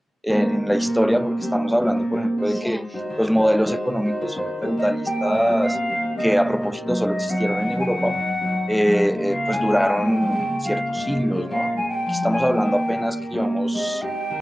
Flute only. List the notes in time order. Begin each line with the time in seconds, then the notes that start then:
4.79 D#5
5.06 G5
5.61 F5
6.17 D#5
7.03 D#5
7.29 F#5
7.80 G#5
7.85 F#5
9.26 F5
9.52 G#5
10.08 G5
10.64 F5
11.50 F5
11.77 G#5
11.88 G5
12.32 G#5
12.45 G5
13.74 D#5
14.01 G5